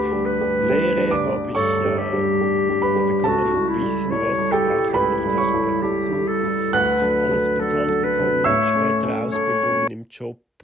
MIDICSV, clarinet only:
0, 0, Header, 1, 2, 480
1, 0, Start_track
1, 0, Tempo, 857143
1, 1829, Time_signature, 4, 2, 24, 8
1, 3263, Tempo, 914634
1, 3743, Tempo, 859599
1, 5493, End_track
2, 0, Start_track
2, 0, Title_t, "Clarinet"
2, 0, Program_c, 0, 71
2, 0, Note_on_c, 0, 67, 64
2, 143, Note_on_c, 0, 71, 65
2, 152, Note_off_c, 0, 67, 0
2, 718, Note_off_c, 0, 71, 0
2, 872, Note_on_c, 0, 69, 61
2, 1110, Note_on_c, 0, 67, 66
2, 1118, Note_off_c, 0, 69, 0
2, 1827, Note_off_c, 0, 67, 0
2, 1834, Note_on_c, 0, 66, 60
2, 2064, Note_on_c, 0, 64, 59
2, 2072, Note_off_c, 0, 66, 0
2, 2302, Note_on_c, 0, 73, 62
2, 2310, Note_off_c, 0, 64, 0
2, 2530, Note_on_c, 0, 69, 65
2, 2538, Note_off_c, 0, 73, 0
2, 2775, Note_on_c, 0, 64, 66
2, 2783, Note_off_c, 0, 69, 0
2, 3260, Note_on_c, 0, 67, 61
2, 3268, Note_off_c, 0, 64, 0
2, 3499, Note_on_c, 0, 69, 66
2, 3507, Note_off_c, 0, 67, 0
2, 3734, Note_off_c, 0, 69, 0
2, 3738, Note_on_c, 0, 71, 74
2, 4224, Note_on_c, 0, 69, 68
2, 4232, Note_off_c, 0, 71, 0
2, 4467, Note_on_c, 0, 71, 69
2, 4476, Note_off_c, 0, 69, 0
2, 4700, Note_on_c, 0, 73, 70
2, 4708, Note_off_c, 0, 71, 0
2, 5031, Note_off_c, 0, 73, 0
2, 5183, Note_on_c, 0, 73, 73
2, 5493, Note_off_c, 0, 73, 0
2, 5493, End_track
0, 0, End_of_file